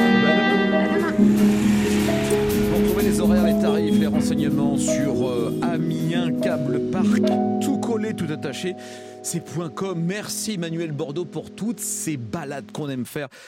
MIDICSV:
0, 0, Header, 1, 5, 480
1, 0, Start_track
1, 0, Key_signature, 5, "minor"
1, 0, Tempo, 674916
1, 837, Time_signature, 4, 2, 24, 8
1, 2276, Tempo, 692042
1, 2756, Tempo, 730816
1, 3716, Tempo, 777202
1, 4196, Tempo, 821918
1, 8339, End_track
2, 0, Start_track
2, 0, Title_t, "Ambient pad"
2, 0, Program_c, 0, 92
2, 0, Note_on_c, 0, 63, 54
2, 0, Note_on_c, 0, 67, 49
2, 0, Note_on_c, 0, 75, 55
2, 835, Note_off_c, 0, 75, 0
2, 838, Note_off_c, 0, 63, 0
2, 840, Note_off_c, 0, 67, 0
2, 8339, End_track
3, 0, Start_track
3, 0, Title_t, "Violin"
3, 0, Program_c, 1, 40
3, 0, Note_on_c, 1, 67, 37
3, 695, Note_off_c, 1, 67, 0
3, 8339, End_track
4, 0, Start_track
4, 0, Title_t, "Felt piano"
4, 0, Program_c, 2, 0
4, 0, Control_c, 2, 64, 127
4, 0, Note_on_c, 2, 39, 34
4, 0, Note_on_c, 2, 70, 40
4, 38, Note_on_c, 2, 55, 22
4, 198, Note_on_c, 2, 75, 25
4, 295, Note_off_c, 2, 55, 0
4, 360, Note_on_c, 2, 67, 30
4, 454, Note_off_c, 2, 75, 0
4, 515, Note_on_c, 2, 75, 28
4, 570, Note_off_c, 2, 70, 0
4, 615, Note_off_c, 2, 67, 0
4, 677, Note_on_c, 2, 67, 27
4, 773, Note_off_c, 2, 75, 0
4, 811, Note_off_c, 2, 39, 0
4, 837, Note_off_c, 2, 67, 0
4, 839, Note_on_c, 2, 37, 34
4, 852, Control_c, 2, 64, 0
4, 966, Control_c, 2, 64, 127
4, 993, Note_on_c, 2, 56, 30
4, 1151, Note_on_c, 2, 44, 31
4, 1247, Note_off_c, 2, 56, 0
4, 1310, Note_on_c, 2, 56, 31
4, 1406, Note_off_c, 2, 44, 0
4, 1480, Note_on_c, 2, 76, 34
4, 1566, Note_off_c, 2, 56, 0
4, 1642, Note_on_c, 2, 68, 31
4, 1731, Note_off_c, 2, 76, 0
4, 1764, Note_off_c, 2, 37, 0
4, 1797, Note_on_c, 2, 44, 32
4, 1893, Note_off_c, 2, 68, 0
4, 1958, Note_on_c, 2, 56, 30
4, 2052, Note_off_c, 2, 44, 0
4, 2126, Note_on_c, 2, 44, 30
4, 2214, Note_off_c, 2, 56, 0
4, 2282, Note_on_c, 2, 56, 34
4, 2377, Note_off_c, 2, 44, 0
4, 2437, Note_on_c, 2, 76, 35
4, 2533, Note_off_c, 2, 56, 0
4, 2601, Note_on_c, 2, 68, 37
4, 2692, Note_off_c, 2, 76, 0
4, 2759, Note_off_c, 2, 68, 0
4, 2764, Note_on_c, 2, 44, 38
4, 2769, Control_c, 2, 64, 0
4, 2908, Control_c, 2, 64, 127
4, 2916, Note_on_c, 2, 59, 33
4, 3079, Note_on_c, 2, 51, 33
4, 3166, Note_off_c, 2, 59, 0
4, 3235, Note_on_c, 2, 59, 33
4, 3329, Note_off_c, 2, 51, 0
4, 3403, Note_on_c, 2, 75, 34
4, 3489, Note_off_c, 2, 59, 0
4, 3568, Note_on_c, 2, 66, 31
4, 3657, Note_off_c, 2, 75, 0
4, 3694, Note_off_c, 2, 44, 0
4, 3732, Note_on_c, 2, 51, 30
4, 3818, Note_off_c, 2, 66, 0
4, 3881, Note_on_c, 2, 59, 24
4, 3977, Note_off_c, 2, 51, 0
4, 4034, Note_on_c, 2, 51, 24
4, 4134, Note_off_c, 2, 59, 0
4, 4205, Note_on_c, 2, 59, 29
4, 4290, Note_off_c, 2, 51, 0
4, 4360, Note_on_c, 2, 75, 28
4, 4455, Note_off_c, 2, 59, 0
4, 4515, Note_on_c, 2, 66, 24
4, 4615, Note_off_c, 2, 75, 0
4, 4676, Note_off_c, 2, 66, 0
4, 4676, Note_on_c, 2, 44, 24
4, 4689, Control_c, 2, 64, 0
4, 4720, Note_on_c, 2, 56, 23
4, 4759, Note_on_c, 2, 59, 22
4, 4801, Note_on_c, 2, 66, 22
4, 4830, Control_c, 2, 64, 127
4, 4840, Note_on_c, 2, 75, 24
4, 4883, Note_on_c, 2, 78, 21
4, 6754, Note_off_c, 2, 44, 0
4, 6798, Note_off_c, 2, 56, 0
4, 6837, Note_off_c, 2, 59, 0
4, 6879, Note_off_c, 2, 66, 0
4, 6918, Note_off_c, 2, 75, 0
4, 6961, Note_off_c, 2, 78, 0
4, 8050, Control_c, 2, 64, 0
4, 8339, End_track
5, 0, Start_track
5, 0, Title_t, "Cello"
5, 0, Program_c, 3, 42
5, 0, Note_on_c, 3, 55, 36
5, 311, Note_off_c, 3, 55, 0
5, 359, Note_on_c, 3, 55, 34
5, 595, Note_on_c, 3, 56, 35
5, 606, Note_off_c, 3, 55, 0
5, 836, Note_off_c, 3, 56, 0
5, 8339, End_track
0, 0, End_of_file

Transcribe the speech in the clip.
Et bah à demain. À demain. Vous retrouvez les horaires, les tarifs, les renseignements sur euh, Amiens Câble Parc. Tout collé, tout attaché. C'est .com. Merci Manuel Bordeaux pour toutes ces balades qu'on aime faire